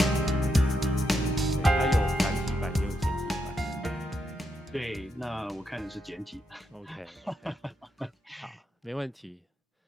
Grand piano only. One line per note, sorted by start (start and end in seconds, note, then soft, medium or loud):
0.00 0.24 C3 medium
0.00 1.61 D#4 medium
0.00 1.61 G4 medium
0.00 1.61 C5 medium
0.00 1.62 D#5 medium
1.64 3.81 G4 medium
1.64 3.81 G#4 medium
1.64 3.82 C5 medium
1.64 3.56 F5 medium
3.03 3.28 A#5 medium
3.30 3.56 G#5 medium
3.57 3.83 F5 medium
3.83 4.63 D#3 medium
3.83 5.73 D#4 medium
3.83 5.73 F4 medium
3.83 5.74 A#4 medium
3.83 5.74 D#5 medium
5.76 6.56 G#2 medium
5.76 7.12 D#4 medium
5.76 7.12 G#4 medium
5.76 7.13 C5 medium
5.76 7.13 D#5 medium
7.14 7.94 A#2 medium
7.14 8.23 D4 medium
7.14 8.23 F4 medium
7.14 8.24 A#4 medium
7.14 8.24 D5 medium